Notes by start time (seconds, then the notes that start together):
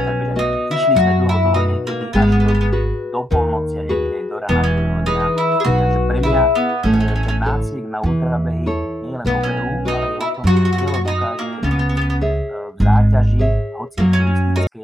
Already playing: B1 B2 C#4
0.36 B3 D#4 F#4 D#5
0.71 E4
0.95 F#2 F#3 F#4
1.29 E4
1.54 B2 D#4 F#4
1.87 A#3
2.13 G#1 G#3 B3
2.22 B3
2.32 B3
2.40 B3
2.48 B3
2.55 B3
2.61 B3
2.72 F#4 G#4 B4
3.31 D#2 D#3
3.89 F#4 G#4 B4
4.49 E1 E3 B3
4.64 C#4
5.06 E3 D#4 G#4 B4
5.38 E4
5.60 G#4
5.64 B1 B2 F#4
6.23 E4 G#4 B4
6.55 B3
6.83 A1 A3 C#4
6.93 C#4
7.00 C#4
7.08 C#4
7.16 C#4
7.23 C#4
7.28 C#4
7.46 E4 A4 C#5
8.03 E2 E3
8.66 E4 A4 C#5
9.25 B1 B3
9.43 C#4
9.85 D#4 F#4 B4 D#5
10.21 E4
10.44 F#2 F#3 F#4
10.57 F#4
10.65 F#4
10.73 F#4
10.78 F#4
10.87 F#4
10.94 F#4
11.05 D#4 F#4 D#5
11.39 A#3
11.63 C#2 B3 C#4
11.71 B3
11.79 B3
11.89 B3
11.97 B3
12.01 B3
12.10 B3
12.21 G#4 C#5 E5
12.80 G#1 G#3
13.39 G#4 C#5 E5
13.98 F#2 F#3 A#3
14.13 C#4
14.56 D#4 F#4 A#4 C#5